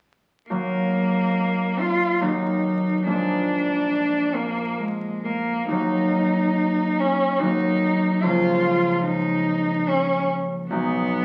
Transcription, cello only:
0.49 1.82 A#3 soft
1.80 2.23 F4 soft
2.22 3.07 D#4 soft
3.08 4.36 D4 soft
4.35 4.80 A#3 soft
4.79 5.26 G#3 soft
5.25 5.70 A#3 soft
5.70 7.01 D#4 soft
6.99 7.41 C#4 medium
7.40 8.24 D#4 medium
8.22 9.05 F4 soft
9.05 9.90 D#4 medium
9.88 10.30 C#4 soft
10.69 11.25 B3 medium

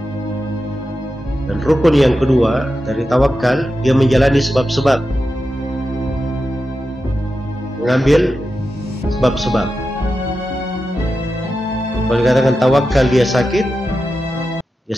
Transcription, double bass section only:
0.00 1.23 G#1 medium
1.27 3.20 C#2 medium
3.20 5.08 A1 medium
5.11 7.06 C2 medium
7.05 8.80 G#1 soft
9.03 9.11 C#2 medium
9.28 9.36 C#2 soft
9.52 9.60 C#2 medium
9.77 9.85 C#2 soft
10.01 10.09 C#2 medium
10.25 10.33 C#2 soft
10.49 10.57 C#2 soft
10.74 10.82 C#2 soft
10.98 11.06 A1 medium
11.23 11.31 A1 medium
11.47 11.55 A1 medium
11.71 11.79 A1 soft
11.96 12.04 A1 medium
12.20 12.28 A1 medium
12.44 12.52 A1 soft
12.68 12.76 A1 soft
12.91 12.99 C2 medium
13.16 13.24 C2 medium
13.39 13.47 C2 medium
13.63 13.71 C2 medium
13.87 13.95 C2 medium
14.11 14.19 C2 soft
14.35 14.43 C2 soft

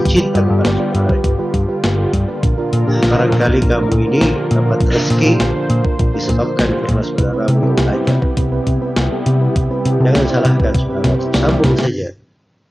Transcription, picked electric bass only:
0.05 0.16 G1 loud
0.35 0.46 G2 loud
0.50 0.60 G2 medium
0.65 0.75 G1 medium
0.95 1.05 G2 medium
1.24 1.35 G1 medium
1.54 1.64 G2 medium
1.84 2.05 G1 medium
2.13 2.24 G2 loud
2.43 2.53 A#1 loud
2.73 2.83 A#2 loud
2.88 2.98 A#2 medium
3.03 3.13 A#1 medium
3.32 3.43 A#2 medium
3.62 3.83 A#1 medium
3.92 4.02 A#2 medium
4.21 4.32 A#1 medium
4.51 4.72 A#2 medium
4.81 4.91 A#1 loud
5.11 5.21 A#2 loud
5.25 5.36 A#2 medium
5.40 5.51 A#1 medium
5.70 5.80 A#2 medium
5.99 6.10 A#1 medium
6.29 6.40 A#2 loud
6.59 6.69 A#1 medium
6.89 6.99 A#2 medium
7.18 7.29 C2 loud
7.48 7.58 C3 loud
7.63 7.73 C3 medium
7.78 7.88 C2 medium
8.07 8.18 C3 medium
8.37 8.58 C2 medium
8.67 8.77 C3 medium
8.96 9.07 C2 medium
9.26 9.47 C3 medium
9.56 9.66 C2 loud
9.86 9.96 C3 loud
10.00 10.11 C3 medium
10.15 10.26 C2 medium
10.45 10.55 C3 medium
10.75 10.85 C2 medium
11.04 11.15 C3 medium
11.34 11.55 C2 medium
11.64 11.74 C3 loud

